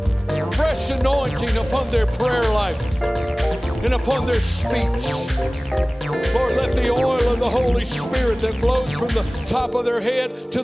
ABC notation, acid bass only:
X:1
M:4/4
L:1/16
Q:1/4=126
K:Dm
V:1 name="Acid bass" clef=bass
D,, D,, D, F, F,, D,, D,, C,, D,, D,, D, F, F,, D,, D,, C,, | D,, D,, D, F, F,, D,, D,, C,, D,, D,, D,, D,, F,, F, D,, D,,, | D,, D,, D, F, F,, D,, D,, C,, D,, D,, D, F, F,, D,, D,, C,, | D,, D,, D, F, F,, D,, D,, C,, D,, D,, D, F, F,, D,, D,, C,, |
D,, D,, D, F, F,, D,, D,, C,, D,, D,, D, F, F,, D,, D,, C,, |]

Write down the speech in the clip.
Fresh anointing upon their prayer life and upon their speech. The oil of the Holy Spirit that flows from the top of their head to